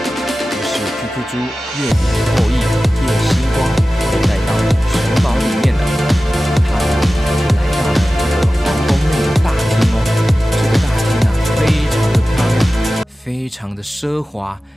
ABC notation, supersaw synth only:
X:1
M:4/4
L:1/16
Q:1/4=129
K:Am
V:1 name="Supersaw synth"
[FAcdf]3 [FAcdf] [FAcdf]3 [FAcdf] z8 | [EABce]3 [EABce]3 [EABce]4 [EABcg]3 [EABcg]3 | [ABc]3 [EABce]3 [EABce]4 [EABcg]3 [EABcg]3 | [FAcdf]3 [FAcdf]3 [FAcdf]4 [FAcdg]3 [FAcdg]3 |
[Fcdf]3 [FAcdf]3 [FAcdf]4 [FAcdg]3 [FAcdg]3 | [EBce]3 [EABce]3 [EABce]4 [EABcg]3 [EABcg]3 | [EABce]3 [EABce]3 [EABce]4 [EABcg]3 [EABcg]3 |]